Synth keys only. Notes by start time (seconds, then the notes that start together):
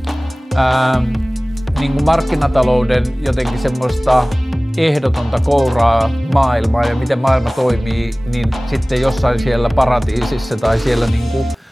Already playing: C4 C5
0.09 D4
0.51 C5
0.93 A3
1.78 C4
2.20 A4
2.63 A3
3.47 C4
3.89 A4
4.32 C4
5.16 D4
5.58 C5
6.00 C4
6.85 D4
7.27 C5
7.69 A3
8.54 C4
8.96 A4
9.39 A3
10.23 C4
10.65 A4
11.08 C4